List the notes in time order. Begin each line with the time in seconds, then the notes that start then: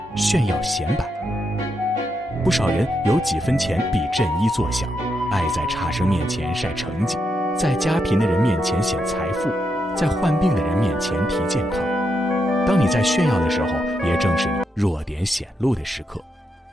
0.10 G#1 G#2 G#5
0.47 C#4 F4 B4 F#5
0.87 C#4 F4 B4 F5
1.22 G#1 G#2 G#5
1.58 C#4 F4 B4
1.77 F#5
1.96 C#4 F4 B4 F5
2.31 E1 E2 E5
2.66 C#4 G4 B4
2.86 F#5
3.05 C#4 G4 B4 G5
3.41 F#1 F#2 E5
3.77 C#4 F#4 A#4 F#5
4.17 C#4 F#4 A#4 A#5
4.56 B1 B2 B5
4.97 B2 D4 F#4 B4
5.39 D4 F#4 B4
5.60 C#3
5.80 B1 D3
6.20 B2 D4 F#4 B4
6.41 F#4 F#5
6.61 D4 E4 F#4 B4 E5
6.83 E3
7.01 B2 F#3 D4 F#4 D5 F#5
7.60 G4 G5
7.81 A4 A5
8.19 A#2 E4 A#4 E5 A#5
8.58 F#4 F#5
8.98 C#5 C#6
9.35 B2 F#3 D4 B4 B5
9.95 G4 G5
10.15 F#4 D5 F#5
10.52 E4 E5
10.92 D4 D5
11.12 B4 B5
11.32 A4 A5
11.70 E3 G3 B3 B4 G5 B5
12.29 C#5 C#6
12.48 D5 D6
12.85 D#3 A3 D#5 A5 D#6
13.25 B4 B5
13.62 D#5 D#6
13.99 E3 G3 B3 C#5 G5 C#6
14.58 B4 B5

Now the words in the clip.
炫耀显摆。不少人有几分钱比振衣作响，爱在差生面前晒成绩，在家贫的人面前显财富，在患病的人面前提健康。当你在炫耀的时候，也正是你弱点显露的时刻。